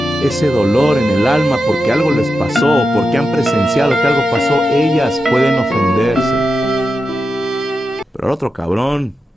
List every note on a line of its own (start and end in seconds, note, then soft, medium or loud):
0.00 2.51 F2 medium
0.00 1.17 D3 medium
0.00 1.62 F3 medium
0.00 0.31 D5 medium
0.00 0.28 A5 medium
0.30 2.50 C5 medium
0.78 2.53 A3 medium
1.68 2.54 F3 soft
2.11 2.54 D3 soft
2.49 2.57 A4 medium
2.55 6.13 A#2 medium
2.55 6.13 A#4 medium
2.55 3.42 F5 medium
3.00 4.77 F3 soft
3.46 5.22 A#3 medium
3.46 3.91 E5 medium
3.91 4.34 F5 medium
4.35 6.12 C#4 medium
4.35 5.22 F5 medium
5.26 6.14 A#3 soft
5.26 5.72 E5 medium
5.70 6.14 F3 soft
5.70 6.15 C#5 medium
6.14 8.03 C3 medium
6.14 7.02 G4 medium
6.14 8.03 E5 medium
6.63 8.03 G3 soft
7.06 8.03 E4 soft
7.06 8.01 G4 medium
7.99 8.03 G4 medium
7.99 8.03 A4 medium